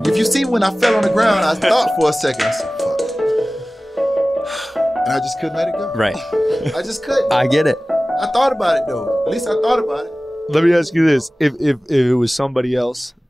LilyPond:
<<
  \new Staff \with { instrumentName = "Felt piano" } { \time 4/4 \key b \dorian \tempo 4 = 153 a'8 b'4. cis''8 cis''8 d''8 r8 | e''8 fis''4. e''8 d''8 cis''8 b'8 | a'8 b'4. cis''8 cis''8 d''8 r8 | e''8 fis''4. e''8 d''4. |
a'8 b'4. cis''8 cis''8 d''8 r8 | e''8 fis''4. e''8 d''8 cis''8 b'8 | a'2. r4 | r1 | }
  \new Staff \with { instrumentName = "808-style bass" } { \clef bass \time 4/4 \key b \dorian b,,2~ b,,8 b,,4. | r1 | r1 | r1 |
r1 | r1 | r1 | r1 | }
  \new DrumStaff \with { instrumentName = "Drums" } \drummode { \time 4/4 <hh bd>4 hh8 hh8 <hc hh>8 <hh bd>8 hh8 hh8 | hh4 \tuplet 3/2 { hh16 r16 r16 hh16 hh16 hh16 } <hc hh>8 hh8 hh8 hh16 hh16 | r4 r4 r4 r4 | r4 r4 r4 r4 |
r4 r4 r4 r4 | r4 r4 r4 r4 | r4 r4 r4 r4 | r4 r4 r4 r4 | }
>>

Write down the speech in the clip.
If you see when I fell on the ground, I thought for a second. I said, "Fuck," and I just couldn't let it go. Right. I just couldn't. I get it. I thought about it though. At least I thought about it. Let me ask you this: if, if if it was somebody else